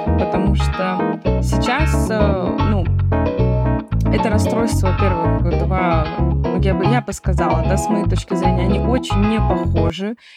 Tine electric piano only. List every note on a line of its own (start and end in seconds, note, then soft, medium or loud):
0.06 0.17 E3 medium
0.06 0.17 G#3 medium
0.06 0.17 A#3 medium
0.06 0.18 D#4 medium
0.33 0.44 E3 medium
0.33 0.44 G#3 medium
0.33 0.44 A#3 medium
0.33 0.44 D#4 medium
0.46 0.52 A#3 soft
0.46 0.52 D#4 soft
0.99 1.11 E3 medium
0.99 1.11 G#3 medium
0.99 1.11 A#3 medium
0.99 1.11 D#4 loud
1.26 1.38 B2 medium
1.26 1.38 F#3 medium
1.40 1.45 C#4 soft
1.40 1.45 D#4 soft
1.52 1.64 A3 medium
1.52 1.64 C#4 medium
1.52 1.64 D#4 medium
1.93 2.04 A3 medium
1.93 2.04 C#4 medium
1.93 2.04 D#4 medium
2.06 2.18 B2 medium
2.06 2.18 F#3 medium
2.20 2.30 A3 medium
2.20 2.31 C#4 medium
2.20 2.31 D#4 medium
2.32 2.44 B2 medium
2.32 2.44 F#3 medium
2.46 2.57 A3 medium
2.46 2.57 C#4 medium
2.46 2.57 D#4 medium
2.59 2.65 C#4 soft
2.59 2.65 D#4 soft
3.12 3.24 A3 medium
3.12 3.24 C#4 medium
3.12 3.24 D#4 loud
3.39 3.51 B2 medium
3.39 3.51 F#3 medium
3.53 3.58 C#4 soft
3.53 3.58 D#4 soft
3.65 3.77 A3 medium
3.65 3.77 C#4 medium
3.65 3.77 D#4 loud
4.05 4.16 A3 medium
4.05 4.16 C#4 medium
4.05 4.16 D#4 medium
4.18 4.30 B2 medium
4.18 4.30 F#3 medium
4.32 4.43 A3 medium
4.32 4.43 C#4 medium
4.32 4.43 D#4 medium
4.44 4.57 B2 medium
4.44 4.57 F#3 medium
4.58 4.69 A3 medium
4.58 4.69 C#4 medium
4.58 4.70 D#4 medium
4.71 4.77 C#4 soft
4.71 4.77 D#4 soft
5.24 5.36 A3 medium
5.24 5.37 C#4 medium
5.24 5.37 D#4 loud
5.51 5.63 C#3 medium
5.65 5.70 B3 soft
5.65 5.70 E4 soft
5.78 5.90 F3 medium
5.78 5.90 B3 medium
5.78 5.90 E4 medium
6.18 6.29 F3 medium
6.18 6.29 B3 medium
6.18 6.29 E4 medium
6.31 6.43 C#3 medium
6.45 6.56 F3 medium
6.45 6.56 B3 medium
6.45 6.56 E4 medium
6.58 6.70 C#3 medium
6.72 6.82 F3 medium
6.72 6.83 B3 medium
6.72 6.83 E4 medium
6.84 6.90 B3 soft
6.84 6.90 E4 soft
7.38 7.50 F3 medium
7.38 7.50 B3 medium
7.38 7.50 E4 loud
7.64 7.76 C#3 medium
7.78 7.83 B3 soft
7.78 7.83 E4 medium
7.90 8.02 F3 medium
7.90 8.03 B3 medium
7.90 8.03 E4 medium
8.31 8.42 F3 medium
8.31 8.42 B3 medium
8.31 8.42 E4 medium
8.44 8.56 C#3 medium
8.57 8.68 F3 medium
8.57 8.69 B3 medium
8.57 8.69 E4 medium
8.71 8.82 C#3 medium
8.84 8.95 F3 medium
8.84 8.95 B3 medium
8.84 8.95 E4 medium
8.97 9.03 B3 soft
8.97 9.03 E4 soft
9.50 9.62 F3 medium
9.50 9.62 B3 medium
9.50 9.62 E4 loud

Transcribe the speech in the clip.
потому что сейчас, э, ну, это расстройство, во-первых, два я бы, я бы сказала, да, с моей точки зрения, они очень не похожи.